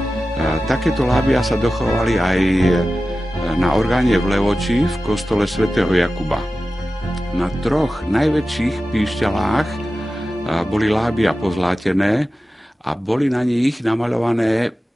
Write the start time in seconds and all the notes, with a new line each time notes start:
Already playing: A1 C#5 E5 A5
0.14 A3
0.39 A2 E4, taiko
0.63 A1 A2 A3 E4
0.88 A2 C#4
1.12 A1 A2 E4
1.37 A2 E4
1.61 A1 A2 A3 C#4
1.86 A2 E4, taiko
2.11 A1 A2 E4
2.36 A2 C#4
2.59 F1 F2 G#3 C4 F4 C5 G#5 C6 G6, taiko
2.85 F2 F4
3.09 F3
3.34 F2 F4
3.58 F1 F2 F3 F4 F6
3.83 F2 C4
4.07 F1 F2 F4
4.32 F2 F4
4.56 F1 F2 F3 C4
4.81 F2 F4
5.05 F1 F2 F4 A#4
5.30 F2 C4
5.54 F1 F2 G#3 C4 F4 C5 G#5
5.80 F2 F4
6.04 F3
6.29 F2 F4
6.53 F1 F2 F3 F4
6.78 F2 C4
6.89 F#6
7.02 F1 F2 F4
7.27 F2 F4
7.51 F1 F2 F3 C4
7.75 F2 F4
7.99 D2 F3 F4 D5 A5, taiko
9.46 D6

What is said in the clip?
Takéto lábia sa dochovali aj na orgáne v Levoči v kostole svätého Jakuba. Na troch najväčších píšťalách boli lábia pozlátené a boli na nich namaľované